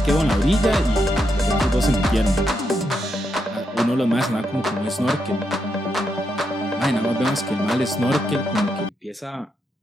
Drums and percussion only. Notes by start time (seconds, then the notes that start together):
0.09 cross-stick, open hi-hat
0.20 closed hi-hat
0.31 kick, clap, closed hi-hat, ride
0.42 cross-stick, closed hi-hat
0.52 open hi-hat
0.63 closed hi-hat
0.74 kick, cross-stick, clap, closed hi-hat, ride
0.85 closed hi-hat
0.96 open hi-hat
1.07 cross-stick, closed hi-hat
1.18 kick, clap, closed hi-hat, ride
1.29 closed hi-hat
1.39 cross-stick, open hi-hat
1.50 closed hi-hat
1.61 kick, clap, closed hi-hat, ride
1.72 cross-stick, closed hi-hat
1.83 open hi-hat
1.94 closed hi-hat
2.05 kick, cross-stick, clap, closed hi-hat, ride
2.16 closed hi-hat
2.26 open hi-hat
2.37 cross-stick, closed hi-hat
2.48 clap, closed hi-hat, high tom, ride
2.59 closed hi-hat, high tom
2.70 cross-stick, open hi-hat, mid tom
2.81 closed hi-hat, mid tom
2.91 clap, crash
3.13 cross-stick
3.35 clap
3.46 cross-stick
3.79 cross-stick, clap
4.11 cross-stick
4.22 clap
4.44 cross-stick
4.65 clap
4.76 cross-stick
5.09 cross-stick, clap
5.42 cross-stick
5.52 clap
5.74 cross-stick
5.96 clap
6.07 cross-stick
6.39 cross-stick, clap
6.72 cross-stick
6.83 clap
7.05 cross-stick
7.26 clap
7.37 cross-stick
7.70 cross-stick, clap
8.02 cross-stick
8.13 clap
8.35 cross-stick
8.57 clap
8.68 cross-stick